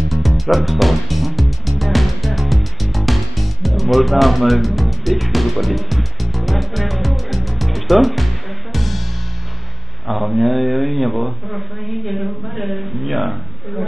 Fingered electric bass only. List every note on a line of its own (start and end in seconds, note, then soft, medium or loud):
0.11 0.24 D#2 medium
0.25 0.38 D#2 loud
0.54 0.66 D#2 loud
0.68 0.80 D#2 loud
0.82 0.94 D#2 loud
1.10 1.23 D#2 loud
1.39 1.51 C#2 loud
1.67 1.79 C#2 loud
1.81 1.94 C#2 loud
1.95 2.08 C#2 loud
2.23 2.36 C#2 loud
2.38 2.50 C#2 loud
2.52 2.64 G#1 loud
2.80 2.93 G#1 loud
2.94 3.07 G#1 loud
3.08 3.21 G#1 loud
3.37 3.49 G#1 loud
3.65 3.78 A#1 loud
3.93 4.06 A#1 medium
4.08 4.20 A#1 medium
4.22 4.34 A#1 loud
4.50 4.62 A#1 loud
4.64 4.77 A#1 medium
4.78 4.91 A#1 loud
5.07 5.19 A#1 medium
5.21 5.33 A#1 medium
5.35 5.47 A#1 loud
5.63 5.76 A#1 medium
5.92 6.04 A#1 loud
6.20 6.32 A#1 loud
6.34 6.46 A#1 medium
6.48 6.61 A#1 medium
6.76 6.89 A#1 medium
6.91 7.03 A#1 medium
7.05 7.17 A#1 medium
7.33 7.45 A#1 medium
7.47 7.60 A#1 medium
7.61 7.74 A#1 medium
7.90 8.02 A#1 medium
8.18 8.34 A#1 medium
8.74 11.90 A#1 medium